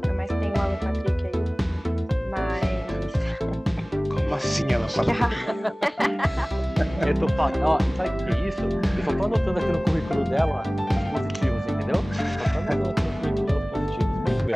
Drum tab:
CC |----------------|----------------|----------------|x---------------|
HH |x-xxx-xxx-xxx-xx|x-xxx-xxx-xxx-xx|x-xxx-xx--------|x-xxx-xxx-xxx-xx|
CP |----------------|----------------|----------------|----------------|
SD |----o-------o---|----o-------o---|----o---o-------|----o-------o---|
T1 |----------------|----------------|----------------|----------------|
T2 |----------------|----------------|----------------|----------------|
FT |----------------|----------------|----------------|----------------|
BD |o---o---o---o---|o---o---o---o---|o---o---o-------|o---o---o---o---|

CC |----------------|----------------|----------------|
HH |x-xxx-xxx-xxx-xx|x-xxx-xxx-xxx-xx|x-xxx-xxx-xxx-ox|
CP |----------------|----------------|----x-----------|
SD |----o-------o---|----o-------o---|----o-----------|
T1 |----------------|----------------|------------o---|
T2 |----------------|----------------|--------------o-|
FT |----------------|----------------|---------------o|
BD |o---o---o---o---|o---o---o---o---|o---o---o---o---|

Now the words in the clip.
Por mais que tenha o Alan Patrick aí. Mas. Como assim ela passou? Eu tô falando, ó, e sabe o que, que é isso? Eu só tô anotando aqui no currículo dela os positivos, entendeu? Só tô anotando aqui no currículo dela os positivos. Muito bem.